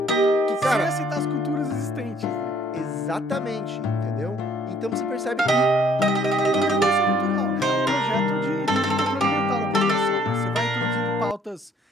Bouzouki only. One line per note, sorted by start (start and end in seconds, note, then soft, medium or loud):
0.08 0.58 D#5 medium
0.62 4.88 D5 medium
5.39 5.46 F5 medium
5.48 6.01 D#5 loud
6.02 6.07 D#5 medium
6.08 6.14 D#5 medium
6.15 6.22 D#5 medium
6.24 6.30 D#5 medium
6.31 6.37 D#5 medium
6.38 6.44 D#5 medium
6.45 6.51 D#5 medium
6.54 6.60 D#5 medium
6.62 6.67 D#5 medium
6.69 6.75 D#5 medium
6.82 7.57 D5 medium
7.62 7.86 C5 medium
7.87 8.63 A#4 medium
8.68 8.74 A4 medium
8.76 8.82 A4 medium
8.84 8.89 A4 medium
8.90 8.97 A4 medium
8.99 9.05 A4 medium
9.06 9.12 A4 medium
9.21 9.70 G4 medium
9.75 9.81 A4 medium
9.81 9.88 G4 medium
9.89 10.55 A4 medium
10.56 11.31 A#4 medium